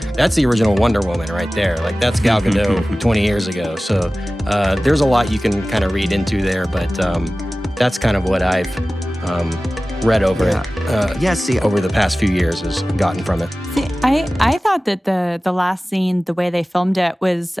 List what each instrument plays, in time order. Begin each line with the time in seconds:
Already playing: analog synth pad D4 C5
0.02 fm bass A1, analog synth pad A3, synth pluck A3, synth texture G4, closed hi-hat
0.14 synth pluck E4, closed hi-hat
0.25 synth pluck A3, analog synth pad G4, kick, closed hi-hat
0.39 fm bass A1, synth pluck A3, closed hi-hat
0.52 synth pluck G3, closed hi-hat
0.57 analog synth pad B4
0.64 fm bass E2, synth pluck A3, finger snap, closed hi-hat
0.77 fm bass D2, synth pluck C4, kick, cross-stick
0.90 closed hi-hat, percussion blips
1.02 closed hi-hat
1.14 kick, closed hi-hat
1.27 closed hi-hat
1.39 synth pluck A3, closed hi-hat
1.52 synth pluck E4, closed hi-hat
1.64 fm bass A1, synth pluck A3, kick, closed hi-hat
1.77 fm bass E2, synth pluck A3, cross-stick, closed hi-hat
1.79 cross-stick
1.82 cross-stick
1.84 cross-stick
1.87 synth pluck G3, finger snap, cross-stick, closed hi-hat
2.02 synth pluck A3, closed hi-hat
2.14 synth pluck C4, kick, closed hi-hat
2.27 closed hi-hat
2.39 fm bass A1, closed hi-hat
2.52 kick, closed hi-hat
2.64 fm bass E2, finger snap, closed hi-hat
2.77 fm bass D2, synth pluck A3, cross-stick
2.89 synth pluck E4
3.02 fm bass E2, synth pluck A3, kick, closed hi-hat
3.14 finger snap, closed hi-hat
3.27 fm bass A1, synth pluck G3, closed hi-hat
3.39 synth pluck A3, finger snap, closed hi-hat
3.52 synth pluck C4, closed hi-hat
3.65 closed hi-hat, percussion blips
3.77 cross-stick, closed hi-hat
3.89 kick, closed hi-hat
3.93 kick
3.96 kick
3.99 analog synth pad G3, kick, closed hi-hat
4.02 fm bass G1, kick
4.05 kick
4.08 kick
4.11 synth pluck G3, kick, closed hi-hat
4.27 synth pluck D4, analog synth pad D4, closed hi-hat
4.39 fm bass G1, synth pluck G3, kick, closed hi-hat
4.49 synth pluck G3, analog synth pad F4, closed hi-hat
4.64 fm bass D2, synth pluck F3, finger snap, closed hi-hat
4.71 closed hi-hat
4.77 fm bass C2, synth pluck G3, cross-stick, closed hi-hat
4.83 cross-stick, closed hi-hat
4.89 synth pluck B3, kick, closed hi-hat, percussion blips
4.94 cross-stick, percussion blips
5.02 closed hi-hat, percussion blips
5.08 percussion blips
5.15 closed hi-hat
5.18 closed hi-hat
5.21 closed hi-hat
5.24 kick, closed hi-hat
5.27 closed hi-hat
5.30 closed hi-hat
5.33 closed hi-hat
5.36 closed hi-hat
5.40 closed hi-hat
5.46 closed hi-hat
5.52 synth pluck G3, closed hi-hat
5.64 fm bass G1, synth pluck D4, closed hi-hat
5.67 closed hi-hat
5.70 closed hi-hat
5.72 closed hi-hat
5.75 cross-stick, closed hi-hat
5.77 fm bass D2, synth pluck G3, kick, closed hi-hat
5.81 cross-stick
5.85 cross-stick
5.90 synth pluck G3, finger snap, cross-stick, closed hi-hat
5.94 cross-stick
5.98 cross-stick
6.02 synth pluck F3, closed hi-hat
6.06 closed hi-hat
6.10 closed hi-hat
6.15 synth pluck G3
6.27 synth pluck B3, kick, closed hi-hat
6.40 fm bass G1, closed hi-hat
6.42 closed hi-hat
6.45 closed hi-hat
6.47 closed hi-hat
6.49 closed hi-hat
6.52 closed hi-hat
6.64 fm bass D2, kick, closed hi-hat
6.73 kick
6.77 fm bass C2, cross-stick
6.81 kick
6.89 synth pluck G3, closed hi-hat
7.02 fm bass G1, synth pluck D4, closed hi-hat
7.14 synth pluck G3, kick, closed hi-hat
7.27 synth pluck F3, closed hi-hat
7.39 synth pluck D4, finger snap, closed hi-hat
7.52 synth pluck D4, closed hi-hat
7.64 synth pluck G3, kick, closed hi-hat, percussion blips
7.77 cross-stick, closed hi-hat
7.89 closed hi-hat
8.02 fm bass C2, analog synth pad C3, closed hi-hat
8.18 analog synth pad B3
8.27 synth pluck C4, analog synth pad E4, closed hi-hat
8.39 fm bass C2, synth pluck G4, closed hi-hat
8.52 synth pluck C4, closed hi-hat
8.64 fm bass G1, synth pluck C4, finger snap, closed hi-hat
8.77 fm bass E2, synth pluck B3, kick, cross-stick
8.87 synth pluck C4, analog synth pad D5, closed hi-hat, percussion blips
9.02 synth pluck E4, closed hi-hat
9.14 closed hi-hat
9.27 closed hi-hat
9.39 closed hi-hat
9.52 closed hi-hat
9.64 fm bass C2, synth pluck C4, kick, closed hi-hat
9.71 closed hi-hat
9.77 fm bass G1, synth pluck G4, cross-stick, closed hi-hat
9.83 closed hi-hat
9.89 synth pluck C4, finger snap, closed hi-hat
10.02 synth pluck C4, closed hi-hat
10.14 synth pluck B3, kick, closed hi-hat
10.27 synth pluck C4, closed hi-hat
10.39 fm bass C2, synth pluck E4, closed hi-hat
10.52 kick, closed hi-hat
10.64 fm bass G1, finger snap, closed hi-hat
10.77 fm bass E2, cross-stick
10.81 cross-stick
10.85 cross-stick
10.89 closed hi-hat
11.02 fm bass G1, synth pluck C4, kick, closed hi-hat
11.08 finger snap
11.14 synth pluck G4, closed hi-hat
11.27 fm bass C2, synth pluck C4, closed hi-hat
11.39 synth pluck C4, finger snap, closed hi-hat
11.52 synth pluck B3, kick, closed hi-hat
11.64 synth pluck C4, closed hi-hat, percussion blips
11.71 closed hi-hat
11.77 synth pluck E4, cross-stick, closed hi-hat
11.83 closed hi-hat
11.89 kick, closed hi-hat
12.02 fm bass D2, analog synth pad D3, closed hi-hat
12.12 analog synth pad C4, closed hi-hat
12.27 closed hi-hat
12.40 fm bass D2, synth pluck D4, kick, closed hi-hat
12.44 analog synth pad F4
12.52 synth pluck A4, closed hi-hat
12.64 fm bass A1, synth pluck D4, closed hi-hat
12.77 fm bass G2, synth pluck D4, cross-stick
12.89 synth pluck C4, kick, closed hi-hat, percussion blips
13.02 synth pluck D4, closed hi-hat
13.14 synth pluck F4, closed hi-hat
13.27 kick, closed hi-hat
13.39 closed hi-hat
13.52 closed hi-hat
13.64 fm bass D2, closed hi-hat
13.77 fm bass A1, synth pluck D4, cross-stick, closed hi-hat
13.81 kick, closed hi-hat
13.85 closed hi-hat
13.89 synth pluck A4, finger snap, closed hi-hat
13.94 closed hi-hat
13.98 closed hi-hat
14.02 synth pluck D4, closed hi-hat
14.15 synth pluck D4
14.27 synth pluck C4, kick, closed hi-hat
14.31 kick
14.35 kick
14.40 fm bass D2, synth pluck D4, kick, closed hi-hat
14.44 kick
14.48 kick
14.52 synth pluck F4, closed hi-hat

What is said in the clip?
That's the original Wonder Woman right there. Like that's Gal Gadot 20 years ago. So uh, there's a lot you can kind of read into there, but um, that's kind of what I've um, read over Yeah. it uh, yeah, see, over the past few years has gotten from it. See, I, I thought that the the last scene, the way they filmed it, was